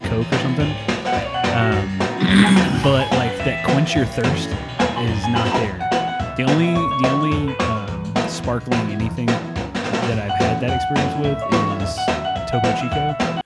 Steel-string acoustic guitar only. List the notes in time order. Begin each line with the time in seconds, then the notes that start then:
0.05 E2
0.31 E3 G#3 B3 E4
0.49 B3 E4
0.61 G#2
0.88 A2
1.17 B2
1.43 F#3 B3 D#4 F#4
1.60 D#4 F#4
1.72 F#2
1.99 F#3 B3 D#4 F#4
2.16 D#4 F#4
2.28 B2
2.56 F#3 B3 D#4 F#4
2.72 D#4 F#4
2.84 G#2
3.12 F#2
3.40 E2
3.67 E3 G#3 B3 E4
3.83 B3 E4
3.96 A2
4.23 E3 A3 C#4 E4
4.40 C#4 E4
4.51 B2
4.79 F#3 B3 D#4 F#4
4.96 D#4 F#4
5.07 F#2
5.34 F#3 B3 D#4 F#4
5.52 D#4 F#4
5.64 E2
5.91 E3 G#3 B3 E4
6.07 B3 E4
6.20 B2
6.47 E3 G#3 B3 E4
6.64 B3 E4
6.76 A2
7.03 E3 A3 C#4 E4
7.20 C#4 E4
7.32 G#2
7.59 F#2
7.87 E2
8.15 E3 G#3 B3 E4
8.32 B3 E4
8.44 B2
8.71 E3 G#3 B3 E4
8.88 B3 E4
9.00 E2
9.27 E3 G#3 B3 E4
9.44 B3 E4
9.56 F#2
9.84 G#2
10.12 A2
10.40 E3 A3 C#4 E4
10.57 C#4 E4
10.68 E2
10.96 E3 A3 C#4 E4
11.12 C#4 E4
11.24 A2
11.52 E3 A3 C#4 E4
11.68 C#4 E4
11.80 G#2
12.08 F#2
12.36 E2
12.63 E3 G#3 B3 E4
12.80 B3 E4
12.92 B2
13.19 E3 G#3 B3 E4
13.36 E4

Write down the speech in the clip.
Coke or something. Um, but like that quench your thirst is not there. The only the only um, sparkling anything that I've had that experience with is Topo Chico,